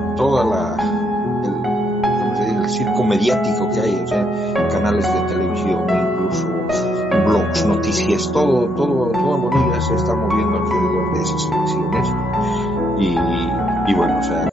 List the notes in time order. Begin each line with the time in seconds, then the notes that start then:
Already playing: E2 G#3 G#5
0.37 A3 A5
0.79 G#3 G#5
1.24 B2
1.64 G#3 F#5
2.04 B2 G#5
2.49 G#3
2.87 A3 F#5
3.29 G#3 E5
3.71 B2
4.11 G#3 D#5
4.56 E2 C#5
5.04 F#3 F#5
5.49 G#3
5.88 F#3 E5
6.32 E3
6.69 F#3 D#5
7.11 E2 C#5
7.56 E3
7.96 F#3
8.36 F#3
8.76 E3
9.14 F#3 A5
9.52 D#2 B5
9.92 F#3
10.30 G#3 C#6
10.71 F#3 B5
11.12 D#3
11.52 F#3 A5
11.93 B1 B5
12.33 G#3 A5
12.77 B3 E4
13.17 B1 G#5
13.59 A3 F#5
13.68 G#5
13.77 F#5
13.85 G#5
13.95 F#5
14.02 C#4 D#4 G#5
14.09 F#5
14.43 E2 G#3 B3 E5